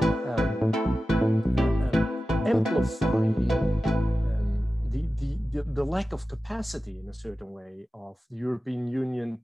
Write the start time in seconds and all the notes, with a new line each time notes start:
0.02 A1 A3 C4 E4 B4
0.37 A1 A3 C4 E4 B4
0.50 A2
0.62 A2
0.73 A3 C4 E4 A4
0.86 B1
1.09 A1 A3 C4 E4 B4
1.21 A2
1.45 B1
1.57 A3 C4 E4 G4
1.69 G#1
1.93 A1 A3 C4 E4 B4
2.29 A1 A3 C4 E4 B4
2.42 A2
2.54 A2
2.65 A3 C4 E4 B4
2.77 B1
3.01 A1 A3 C4 E4 B4
3.13 A2
3.37 B1
3.49 A3 C4 E4 B4
3.62 G#1
3.84 A1 A3 C4 E4 B4